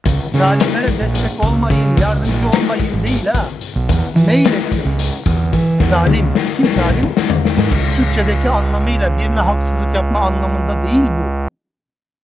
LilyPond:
<<
  \new Staff \with { instrumentName = "Fingered electric bass" } { \clef bass \time 7/8 \key cis \dorian \tempo 4 = 110 cis,16 r16 cis8 r8. ais,,8 r16 cis,8 cis8 | cis,8 ais,,8 r8. gis,,8 r4 b,,16 | e,16 r16 e8 r8. cis,8 r16 e,8 e8 | e,8 cis,8 r8. b,,8 r4 gis,16 |
cis,2.~ cis,8~ | cis,2.~ cis,8 | }
  \new DrumStaff \with { instrumentName = "Drums" } \drummode { \time 7/8 <hh bd>8 <hh sn>8 <hh sn>8 <hh bd>8 hh8 <hh bd>8 <hh bd>8 | <hh bd>8 <hh sn>8 <hh sn>8 <hh bd>8 hh8 <hh bd>8 hh8 | <hh bd>8 hh8 <hh sn>8 <hh bd>8 hh8 <hh bd>8 <hh bd>8 | <bd sn>8 tommh8 sn8 sn16 sn16 bd16 bd16 sn16 tomfh16 sn16 sn16 |
<cymc bd>4 r4 r4. | r4 r4 r4. | }
>>